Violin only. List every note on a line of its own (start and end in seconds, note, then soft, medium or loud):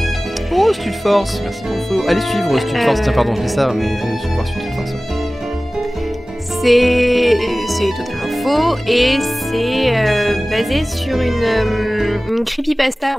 0.00 0.16 G#5 loud
0.15 0.37 E5 loud
0.35 0.59 D5 medium
0.57 0.79 E5 medium
0.78 1.00 F5 loud
1.01 1.45 E5 medium
1.43 1.68 F5 medium
1.66 3.16 E5 loud
3.80 4.02 G#5 medium
4.01 4.46 A5 medium
4.45 4.68 G#5 medium
4.66 4.81 F5 loud
4.81 4.89 F5 medium
4.88 5.31 E5 loud
5.33 5.55 D5 medium
5.54 6.39 F5 medium
7.24 7.41 A5 loud
7.39 7.48 C6 medium
7.46 7.92 B5 loud
7.91 8.11 A5 medium
8.10 8.34 G#5 loud
8.33 8.77 F5 loud
8.76 8.95 E5 medium
8.96 9.79 G#5 loud
10.06 10.46 G#5 loud
10.48 10.66 G#5 medium
10.64 10.71 F5 medium
10.69 10.93 E5 medium
10.92 11.14 D5 medium
11.13 11.58 C5 loud
11.57 11.88 B4 medium
11.89 12.29 A4 medium